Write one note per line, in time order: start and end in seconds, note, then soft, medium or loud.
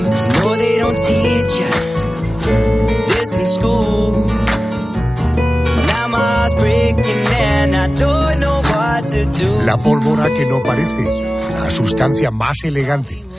0.00 0.85 E3 medium
0.04 2.44 A2 medium
0.45 0.83 A4 medium
0.83 1.67 E3 medium
0.83 1.24 C#5 medium
1.24 2.46 B4 medium
1.68 2.44 E3 medium
2.47 4.12 A2 medium
2.47 4.93 A4 medium
2.92 4.54 D4 soft
3.31 4.89 F#3 medium
3.72 4.94 A3 soft
4.13 4.90 A2 medium
4.55 4.90 D4 soft
4.94 6.97 B2 medium
5.37 5.77 B4 medium
5.75 7.34 B3 medium
5.75 6.17 D5 medium
6.17 6.56 G#2 medium
6.17 6.97 C#5 medium
6.57 6.98 A2 medium
6.98 7.39 B2 medium
6.98 7.39 B4 medium
7.39 8.21 C#3 medium
7.39 9.13 C#5 medium
7.81 9.80 G#4 soft
8.21 9.84 E3 medium
8.64 9.02 D3 medium
9.02 9.42 C#3 medium
9.43 9.84 B2 medium
9.84 12.24 A3 medium
10.24 10.64 B4 medium
10.65 12.24 E4 medium
10.65 11.05 D5 medium
11.05 12.24 C#5 medium
11.49 12.24 E3 medium
11.91 12.24 A4 soft